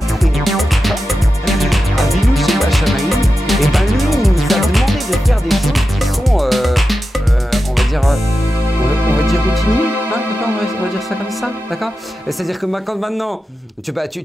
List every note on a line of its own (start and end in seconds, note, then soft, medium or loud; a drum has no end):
0.00 0.15 A1 medium
0.00 0.17 A3 medium
0.00 0.17 E4 medium
0.00 0.17 G4 medium
0.00 0.17 C5 medium
0.08 0.16 A2 medium
0.08 closed hi-hat soft
0.08 cabasa medium
0.21 0.30 G1 loud
0.21 0.28 G2 medium
0.21 6.23 G3 medium
0.21 6.23 D4 medium
0.21 6.22 F4 medium
0.21 6.22 A#4 medium
0.21 kick loud
0.21 closed hi-hat medium
0.21 cabasa medium
0.34 0.44 D3 loud
0.34 cabasa soft
0.46 0.61 G3 loud
0.46 snare medium
0.46 open hi-hat loud
0.59 0.68 D2 medium
0.59 0.63 A#3 loud
0.59 cross-stick medium
0.59 closed hi-hat medium
0.59 cabasa medium
0.72 0.79 G2 loud
0.72 kick loud
0.72 clap loud
0.72 closed hi-hat medium
0.72 cabasa medium
0.84 0.91 G2 loud
0.84 snare medium
0.84 cabasa soft
0.97 open hi-hat loud
1.10 1.41 G1 medium
1.10 1.14 G2 medium
1.10 cross-stick medium
1.10 closed hi-hat soft
1.10 cabasa medium
1.22 1.29 A2 medium
1.22 kick loud
1.22 closed hi-hat medium
1.22 cabasa medium
1.34 cabasa soft
1.47 1.78 G1 medium
1.47 1.55 G3 loud
1.47 snare medium
1.47 open hi-hat loud
1.60 1.67 D3 loud
1.60 closed hi-hat medium
1.60 cabasa medium
1.72 1.80 G2 loud
1.72 kick loud
1.72 snare medium
1.72 clap loud
1.72 closed hi-hat medium
1.72 cabasa medium
1.85 2.16 G1 medium
1.85 1.96 G2 loud
1.85 cabasa soft
1.98 2.12 G2 medium
1.98 cross-stick medium
1.98 open hi-hat loud
2.11 2.17 G1 loud
2.11 closed hi-hat medium
2.11 cabasa medium
2.23 2.31 G1 loud
2.23 2.30 G2 medium
2.23 kick loud
2.23 closed hi-hat medium
2.23 cabasa medium
2.36 2.46 D3 loud
2.36 cabasa soft
2.48 2.62 G3 loud
2.48 snare medium
2.48 open hi-hat loud
2.61 2.69 D2 medium
2.61 2.65 A#3 loud
2.61 cross-stick medium
2.61 closed hi-hat medium
2.61 cabasa medium
2.73 2.80 G2 loud
2.73 kick loud
2.73 clap loud
2.73 closed hi-hat medium
2.73 cabasa medium
2.86 2.93 G2 loud
2.86 snare medium
2.86 cabasa soft
2.99 open hi-hat loud
3.11 3.42 G1 medium
3.11 3.16 G2 medium
3.11 cross-stick medium
3.11 closed hi-hat medium
3.11 cabasa medium
3.23 3.31 A2 medium
3.23 kick loud
3.23 closed hi-hat medium
3.23 cabasa medium
3.37 cabasa soft
3.49 3.80 G1 medium
3.49 3.56 G3 loud
3.49 snare medium
3.49 open hi-hat loud
3.62 3.69 D3 loud
3.62 closed hi-hat medium
3.62 cabasa medium
3.74 3.81 G2 loud
3.74 kick loud
3.74 snare medium
3.74 clap loud
3.74 closed hi-hat medium
3.74 cabasa medium
3.87 4.18 G1 medium
3.87 3.97 G2 loud
3.87 cabasa soft
3.99 4.14 G2 medium
3.99 open hi-hat loud
4.12 4.19 G1 loud
4.12 closed hi-hat medium
4.12 cabasa medium
4.25 4.33 G1 loud
4.25 4.32 G2 medium
4.25 kick loud
4.25 closed hi-hat medium
4.25 cabasa medium
4.37 4.48 D3 loud
4.37 cabasa soft
4.50 4.64 G3 loud
4.50 snare medium
4.50 open hi-hat loud
4.63 4.71 D2 medium
4.63 4.67 A#3 loud
4.63 cross-stick medium
4.63 closed hi-hat medium
4.63 cabasa medium
4.74 4.82 G2 loud
4.74 kick loud
4.74 clap loud
4.74 closed hi-hat medium
4.74 cabasa medium
4.87 4.95 G2 loud
4.87 snare medium
4.87 cabasa soft
5.00 open hi-hat loud
5.12 5.44 G1 medium
5.12 5.17 G2 medium
5.12 cross-stick medium
5.12 closed hi-hat medium
5.12 cabasa medium
5.25 5.33 A2 medium
5.25 kick loud
5.25 closed hi-hat medium
5.25 cabasa medium
5.38 cabasa soft
5.51 5.82 G1 medium
5.51 5.58 G3 loud
5.51 snare medium
5.51 open hi-hat loud
5.63 5.70 D3 loud
5.63 closed hi-hat medium
5.63 cabasa medium
5.76 5.83 G2 loud
5.76 kick loud
5.76 snare medium
5.76 clap loud
5.76 closed hi-hat medium
5.76 cabasa medium
5.89 6.20 G1 medium
5.89 5.99 G2 loud
5.89 cabasa soft
6.01 6.15 G2 medium
6.01 cross-stick medium
6.01 open hi-hat loud
6.14 6.21 G1 loud
6.14 closed hi-hat medium
6.14 cabasa medium
6.26 6.35 G1 loud
6.26 kick loud
6.26 closed hi-hat medium
6.39 closed hi-hat soft
6.52 snare medium
6.52 open hi-hat loud
6.64 6.73 D2 medium
6.64 cross-stick medium
6.64 open hi-hat medium
6.77 kick loud
6.77 clap loud
6.77 closed hi-hat medium
6.90 snare medium
7.02 open hi-hat loud
7.15 7.46 G1 medium
7.15 cross-stick medium
7.15 closed hi-hat medium
7.27 kick loud
7.27 closed hi-hat medium
7.40 closed hi-hat soft
7.52 7.84 G1 medium
7.52 snare medium
7.52 open hi-hat loud
7.65 closed hi-hat medium
7.78 kick loud
7.78 snare medium
7.78 clap loud
7.78 closed hi-hat medium
7.90 7.99 G1 loud
8.03 9.75 A1 loud
8.03 8.50 A2 loud
8.03 12.39 A3 medium
8.03 12.40 E4 medium
8.03 12.40 G4 medium
8.03 12.40 C5 medium
8.03 kick loud
8.03 crash medium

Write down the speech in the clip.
créés, d'accord? Avinu chez Bachamaïm, et eh ben lui, il nous a demandé de faire des choses qui sont, euh, euh, on va dire, euh, on va, dire routiniers, hein, d'accord on va, dire ça comme ça, d'accord? C'est-à-dire que maintenant, tu, tu,